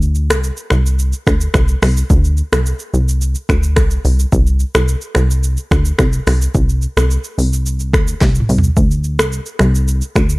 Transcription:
Already playing: D2
0.02 shaker
0.15 shaker
0.30 C2, finger snap, cross-stick, shaker
0.44 shaker
0.57 shaker
0.70 C2, finger snap, cross-stick, shaker
0.86 shaker
0.99 shaker
1.13 shaker
1.27 D2, finger snap, kick, cross-stick, shaker
1.41 shaker
1.54 C2, finger snap, kick, cross-stick, shaker
1.68 shaker
1.82 C2, finger snap, cross-stick, open hi-hat, shaker
1.97 shaker
2.10 D2, kick, shaker
2.24 shaker
2.37 shaker
2.52 C2, finger snap, cross-stick, shaker
2.66 shaker
2.79 shaker
2.93 C2, shaker
3.09 shaker
3.21 shaker
3.35 shaker
3.49 D2, finger snap, kick, cross-stick, shaker
3.63 shaker
3.76 C2, finger snap, kick, cross-stick, shaker
3.91 shaker
4.05 C2, open hi-hat, shaker
4.19 shaker
4.32 C2, kick, shaker
4.47 shaker
4.60 shaker
4.75 C2, finger snap, cross-stick, shaker
4.88 shaker
5.01 shaker
5.15 C2, finger snap, cross-stick, shaker
5.31 shaker
5.43 shaker
5.57 shaker
5.71 D2, finger snap, kick, cross-stick, shaker
5.85 shaker
5.99 C2, finger snap, kick, cross-stick, shaker
6.13 shaker
6.27 C2, finger snap, cross-stick, open hi-hat, shaker
6.42 shaker
6.55 C2, kick, shaker
6.69 shaker
6.82 shaker
6.97 C2, finger snap, cross-stick, shaker
7.11 shaker
7.24 shaker
7.38 C2, open hi-hat, shaker
7.53 shaker
7.66 shaker
7.80 shaker
7.93 D2, finger snap, kick, cross-stick, shaker
8.08 shaker
8.21 C2, kick, snare, shaker
8.35 shaker
8.40 mid tom
8.49 C2, open hi-hat, shaker
8.58 floor tom
8.64 shaker
8.77 D2, kick, shaker
8.91 shaker
9.04 shaker
9.19 C2, finger snap, cross-stick, shaker
9.33 shaker
9.46 shaker
9.59 C2, finger snap, cross-stick, shaker
9.75 shaker
9.88 shaker
10.01 shaker
10.16 D2, finger snap, kick, cross-stick, shaker
10.30 shaker

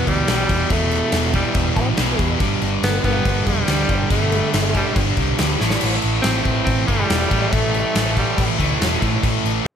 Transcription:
Already playing: E2 B2 E3
0.07 D2 G3, kick, crash
0.27 B1 E2 B2 E3, snare, crash
0.49 E1, kick, crash
0.69 E1 E2 B2 E3 A3, kick, crash
0.91 crash
1.12 E1, snare, crash
1.33 E2 B2 E3 G3, kick, crash
1.54 E1, kick, crash
1.76 A1, kick, crash
1.97 B1 E2 B2 E3, snare, crash
2.19 E2, kick, crash
2.40 G1 G2 D3 G3, kick, crash
2.62 G1, crash
2.83 G1 B3, snare, crash
3.04 G1 G2 D3 G3 B3, kick, crash
3.25 G1, kick, crash
3.47 F1 G3, kick, crash
3.68 D2 G2 D3 G3, snare, crash
3.89 G1, kick, crash
4.10 G1 G2 D3 G3 A3, kick, crash
4.32 crash
4.54 G1, snare, crash
4.74 G2 D3 G3, kick, crash
4.96 G1, kick, crash
5.17 C2, kick, crash
5.38 D2 G2 D3 G3, snare, crash
5.60 A1 A2 E3 A3, snare
5.70 snare
5.81 A1, crash
6.02 A1, crash
6.22 A1 A2 E3 C4, snare, crash
6.27 A3
6.43 A1 C4, kick, crash
6.64 A1 C4, kick, crash
6.87 G1 A2 E3 G3 A3, kick, crash
7.10 E1, snare, crash
7.30 A1 A2 E3 A3, kick, crash
7.52 A1 A3, kick, crash
7.74 crash
7.94 A1 A2 E3 A3, snare, crash
8.17 G3, kick, crash
8.38 A1, kick, crash
8.58 D2 A2 E3 A3, kick, crash
8.80 E1, snare, crash
9.01 A2 E3 A3, kick, crash
9.23 A1, kick, crash
9.44 A1, crash

